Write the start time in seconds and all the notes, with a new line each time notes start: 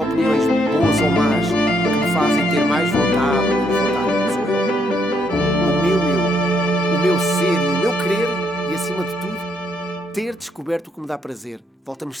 Already playing: A1 A3 E4 A4
0.00 C4 E4 A4
0.17 A3 C4 E4 C5
0.33 C4 E4 A4
0.49 A3 C4 C5
0.66 C4 E4 A4
0.82 A1 A3 D4 D5
0.98 F3 F4 F5
1.15 A3 D4 D5
1.31 F3 F4 F5
1.50 A3 D4 F4 D5
1.67 F3 F4 F5
1.85 A3 D4 A4 D5
2.02 F3 F4 F5
2.20 A3 D4 F4 D5
2.38 F3 F4 F5
2.56 A3 D4 D5
2.74 F3 F4 F5
2.92 B1 G3 B4 D5
3.11 B3 G4 B4
3.30 G3 B4 D5
3.48 B3 G4 B4
3.68 G3 G4 B4 D5
3.87 B3 G4 B4
4.07 G3 D4 B4 D5
4.27 B3 G4 B4
4.46 G3 G4 B4 D5
4.67 B3 G4 B4
4.89 G3 D4 B4 D5
5.10 B3 G4 B4
5.32 D2 F3 A4 D5
5.40 D3
5.47 A3
5.54 D4
5.61 F4
5.68 D5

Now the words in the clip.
opiniões boas ou más que me fazem ter mais vontade ou menos vontade. Sou eu. O meu eu. O meu ser e o meu querer e, acima de tudo, ter descoberto o que me dá prazer. Voltamos